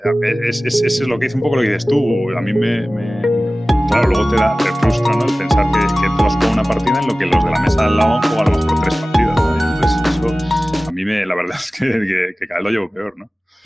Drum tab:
HH |------------------------------------------------------------------------------------------------|------------------------------------------------------------------------------------------------|x-----------x-----------x-----------x-----------x---x---x---x---x---x---x---x---x---x-----------|x-----------x---x---x---x-----------x-----------x-----x-----x---x---x---x---x---x---x-----------|
CP |------------------------------------------------------------------------------------------------|------------------------------------------------------------------------------------------------|------------------------------------------------x-----------------------------------------------|------------------------------------------------x-----------------------------------------------|
SD |------------------------------------------------------------------------------------------------|------------------------------------------------------------------------------------------------|------------------------------------------------o-----------------------------------o-----------|------------------------------------------------o-----------------------------------------------|
BD |------------------------------------------------------------------------------------------------|------------------------------------------------------------------------------------------------|o-----------------o-----------------------------------------o-----------------------------------|o-----------------------------------o-----------------------------------------------------------|

HH |x-----------x-----------x-----------x-----------x---x---x---x---x---x---x---x---x---x-----------|x-----------o-----------x-----------x---x---x---x--x--x--x--x-----x-----x--x--x--x--x--x--x-----|
CP |------------------------------------------------x-----------------------------------------------|------------------------------------------------x-----------------------------------------------|
SD |------------------------------------------------o-----------------------------------o-----------|------------------------------------------------o-----------------------------------o-----------|
BD |o-----------------o-----------------------------------------o-----------------------------------|o-----------o-----------------------o-----------------------------------------------------------|